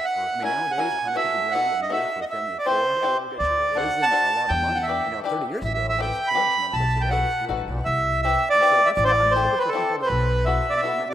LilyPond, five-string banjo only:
\new Staff \with { instrumentName = "Five-string banjo" } { \time 3/4 \key b \phrygian \tempo 4 = 161 r4 <cis' e' fis' ais'>8 r8 <cis' e' fis' ais'>8 r8 | <b e' fis' a'>4 <b dis' fis' a'>8 r8 <b dis' fis' a'>8 r8 | r4 <c' e' g' b'>8 r8 <c' e' g' b'>8 r8 | r4 <d' fis' a' c''>8 r8 <d' fis' a' c''>8 r8 |
r4 <d' e' g' b'>8 r8 <d' e' g' b'>8 r8 | r4 <c' g' a' b'>8 r8 <c' g' a' b'>8 r8 | r4 <e' fis' a' b'>8 r8 <dis' fis' a' b'>8 r8 | r4 <c' e' g' b'>8 r8 <c' e' g' b'>8 r8 |
r4 <c' e' g' a'>8 r8 <c' e' g' a'>8 r8 | r4 <b e' fis' a'>8 r8 <b e' fis' a'>8 r8 | }